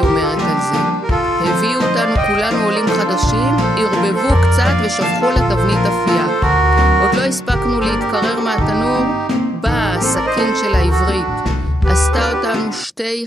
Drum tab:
RD |x-x-x-|x-x-x-|x-x-x-|x-x-x-|
HH |------|------|------|------|
SD |--o-o-|--o-o-|--o-o-|--o-o-|
BD |o-----|o-----|o-----|o-----|

RD |x-x-x-|x-x-x-|x-x-x-|------|
HH |------|------|------|x-x-x-|
SD |--o-o-|--o-o-|--o-o-|----o-|
BD |o-----|o-----|o-----|o-----|

RD |------|------|------|------|
HH |x-x-x-|x-x-x-|x-x-x-|x-x-x-|
SD |----o-|----o-|----o-|----o-|
BD |o-----|o-----|o-----|o-----|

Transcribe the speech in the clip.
אומרת על זה. הביאו אותנו כולנו עולים חדשים, ערבבו קצת ושפכו לתבנית אפייה. עוד לא הספקנו להתקרר מהתנור, באה הסכין של העברית. עשתה אותנו שתי